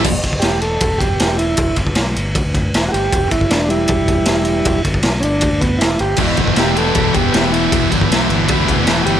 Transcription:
<<
  \new Staff \with { instrumentName = "Transistor combo organ" } { \time 4/4 \key e \minor \tempo 4 = 156 r1 | r1 | r1 | r1 |
<e' g' b'>1~ | <e' g' b'>1 | }
  \new Staff \with { instrumentName = "Transistor combo organ" } { \time 4/4 \key e \minor r4 g'8 a'4 g'4 e'8~ | e'8 r2. <fis' g'>8~ | <fis' g'>8 e'8 d'8 <g e'>2~ <g e'>8~ | <g e'>8 r4 <cis' d'>4 b8 e'8 g'8 |
r4 g'8 a'4 g'4 e'8~ | e'8 r2. <fis' g'>8 | }
  \new Staff \with { instrumentName = "Distorted electric guitar" } { \clef bass \time 4/4 \key e \minor r1 | r1 | r1 | r1 |
<e, b, e>8 <b, e>8 <e, b, e>8 <b, e>8 <e, b, e>8 <b, e>8 <e, b, e>4 | <e, b, e>8 <b, e>8 <e, b, e>8 <b, e>8 <e, b, e>8 <b, e>8 <e, b, e>4 | }
  \new Staff \with { instrumentName = "Fingered electric bass" } { \clef bass \time 4/4 \key e \minor e,,8 g,,8 e,,4 e,,4 e,,4 | e,,8 g,,8 b,,8 g,,8 d,4 e,,8 g,,8 | e,,8 g,,8 e,,4 e,,4 e,,4 | e,,8 g,,8 b,,8 g,,8 d,4 e,,8 g,,8 |
e,,8 g,,8 e,,4 e,,4 e,,4 | e,,8 g,,8 b,,8 g,,8 d,4 e,,8 g,,8 | }
  \new DrumStaff \with { instrumentName = "Drums" } \drummode { \time 4/4 <cymc bd>8 <bd cymr>16 bd16 <cymr sn>8 cymr8 <bd cymr>8 <bd cymr>8 <cymr sn>8 cymr8 | <bd cymr>8 <bd cymr>16 bd16 <cymr sn>8 cymr8 <bd cymr>8 <bd cymr>8 <cymr sn>8 cymr8 | <bd cymr>8 <bd cymr>16 bd16 <cymr sn>8 cymr8 <bd cymr>8 <bd cymr>8 <cymr sn>8 cymr8 | <bd cymr>8 <bd cymr>16 bd16 <cymr sn>8 cymr8 <bd cymr>8 <bd cymr>8 <cymr sn>8 cymr8 |
<cymc bd>8 <bd cymr>16 bd16 <cymr sn>8 cymr8 <bd cymr>8 <bd cymr>8 <cymr sn>8 cymr8 | <bd cymr>8 <bd cymr>16 bd16 <cymr sn>8 cymr8 <bd cymr>8 <bd cymr>8 <cymr sn>8 cymr8 | }
>>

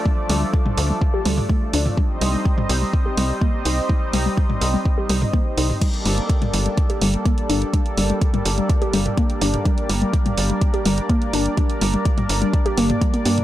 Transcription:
<<
  \new Staff \with { instrumentName = "Analog synth pad" } { \time 4/4 \key g \minor \tempo 4 = 125 << { <f a d' d''>1 | <g c' ees' ees''>1~ | <g c' ees' ees''>1 | <g bes d' d''>1~ |
<g bes d' d''>1~ | <g bes d' d''>1~ | <g bes d' d''>1 | } \\ { a'1 | c''1~ | c''1 | a'1~ |
a'1 | bes'1~ | bes'1 | } >> }
  \new Staff \with { instrumentName = "Synth arpeggio sound" } { \clef bass \time 4/4 \key g \minor g16 r16 g16 g16 r16 g16 r16 g16 r16 g'16 g16 r16 a16 r16 d'16 r16 | g16 r16 g16 g16 r16 g16 r16 g16 r16 g'16 g16 r16 bes16 r16 ees'16 r16 | g16 r16 g16 g16 r16 g16 r16 g16 r16 g'16 g16 r16 bes16 r16 ees'16 r16 | g16 r16 g16 g16 r16 g16 r16 g16 r16 g'16 g16 r16 bes16 r16 d'16 r16 |
g16 r16 g16 g16 r16 g16 r16 g16 r16 g'16 g16 r16 bes16 r16 d'16 r16 | g16 r16 g16 g16 r16 g16 r16 g16 r16 g'16 g16 r16 bes16 r16 d'16 r16 | g16 r16 g16 g16 r16 g16 r16 g16 r16 g'16 bes16 r16 g16 bes16 bes16 r16 | }
  \new Staff \with { instrumentName = "Analog synth bass" } { \clef bass \time 4/4 \key g \minor r8 d,8 r8 d,8 r8 d,8 r8 d,8 | r8 c,8 r8 c,8 r8 c,8 r8 c,8 | r8 c,8 r8 c,8 r8 c,8 r8 c,8 | r8 g,,8 r8 g,,8 r8 g,,8 r8 g,,8 |
r8 g,,8 r8 g,,8 r8 g,,8 r8 g,,8 | r8 g,,8 r8 g,,8 r8 g,,8 r8 g,,8 | r8 g,,8 r8 g,,8 r8 g,,8 r8 g,8 | }
  \new DrumStaff \with { instrumentName = "Drums" } \drummode { \time 4/4 bd8 hho8 bd16 toml16 hho8 bd8 hho16 toml16 bd8 hho16 toml16 | bd8 hho8 bd16 toml16 hho8 bd8 hho8 bd8 hho8 | bd8 hho8 bd16 toml16 hho8 bd8 hho16 toml16 bd8 hho16 toml16 | <cymc hh bd>16 hh16 hho16 hh16 <hh bd>16 <hh toml>16 hho16 hh16 <hh bd>16 hh16 hho16 hh16 <hh bd>16 hh16 hho16 hh16 |
<hh bd>16 hh16 hho16 hh16 <hh bd>16 <hh toml>16 hho16 hh16 <hh bd>16 hh16 hho16 <hh toml>16 <hh bd>16 hh16 hho16 <hh toml>16 | <hh bd>16 hh16 hho16 hh16 <hh bd>16 <hh toml>16 hho16 hh16 <hh bd>16 hh16 hho16 hh16 <hh bd>16 hh16 hho16 hh16 | <hh bd>16 hh16 hho16 hh16 <hh bd>16 <hh toml>16 hho16 hh16 <hh bd>16 hh16 hho16 <hh toml>16 <hh bd>16 hh16 hho16 <hh toml>16 | }
>>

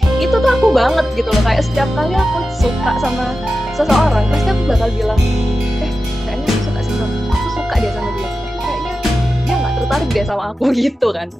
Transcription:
<<
  \new Staff \with { instrumentName = "Grand piano" } { \time 12/8 \key g \phrygian \tempo 4. = 47 c''8 c''4 r4 <a'' bes''>16 f''16 f''16 <a'' bes''>16 f''16 f''16 <a'' bes''>16 f''16 f''8 f''8 r8 | r2 r8 <bes'' b''>16 f''16 f''16 <bes'' b''>16 f''16 f''16 <bes'' b''>16 f''16 f''8 g''8 r8 | }
  \new Staff \with { instrumentName = "Grand piano" } { \clef bass \time 12/8 \key g \phrygian <ees g c'>8 r4. <ees g c'>8 r8 <f aes c'>2 <f aes c'>8 r8 | <f aes b>2 <f aes b>8 r2. r8 | }
  \new Staff \with { instrumentName = "Tonewheel organ" } { \time 12/8 \key g \phrygian <ees' g' c''>2. <f' aes' c''>2. | <f' aes' b'>1. | }
  \new Staff \with { instrumentName = "Upright bass" } { \clef bass \time 12/8 \key g \phrygian c,4. bes,,4. f,,4. aes,,4. | g,,4. aes,,4. g,,4. b,,4. | }
  \new DrumStaff \with { instrumentName = "Drums" } \drummode { \time 12/8 <bd cymr>8 cymr8 cymr8 <cymr sn>8 cymr8 <bd cymr>8 <bd cymr>8 cymr8 cymr8 <cymr sn>8 cymr8 <bd cymr>8 | <bd cymr>8 cymr8 cymr8 <cymr sn>8 cymr8 <bd cymr sn>8 <bd cymr>8 cymr8 cymr8 <cymr sn>8 cymr8 sn16 tomfh16 | }
>>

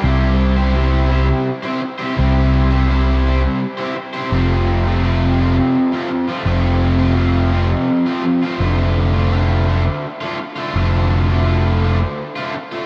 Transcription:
<<
  \new Staff \with { instrumentName = "Overdriven electric guitar" } { \time 3/4 \key d \minor \tempo 4 = 84 <c g c' e' g' c''>8. <c' e' g' c''>16 <c g c' e' g' c''>8 <c' e' g' c''>8. <c' e' g' c''>8 <c' e' g' c''>16 | <c g c' e' g' c''>8. <c' e' g' c''>16 <c g c' e' g' c''>8 <c' e' g' c''>8. <c' e' g' c''>8 <c' e' g' c''>16 | <f, c f a c' f'>8. <f a c' f'>16 <f, c f a c' f'>8 <f a c' f'>8. <f a c' f'>8 <f a c' f'>16 | <f, c f a c' f'>8. <f a c' f'>16 <f, c f a c' f'>8 <f a c' f'>8. <f a c' f'>8 <f a c' f'>16 |
<d, a, d a f'>8. <d a f'>16 <d, a, d a f'>8 <a, d a f'>8. <d a f'>8 <d a f'>16 | <d, a, d a f'>8. <d a f'>16 <d, a, d a f'>8 <a, d a f'>8. <d a f'>8 <d a f'>16 | }
  \new Staff \with { instrumentName = "Fingered electric bass" } { \clef bass \time 3/4 \key d \minor c,2 r4 | c,2 r4 | f,,2 r4 | f,,2 r4 |
f,,2 r4 | f,,2 r4 | }
>>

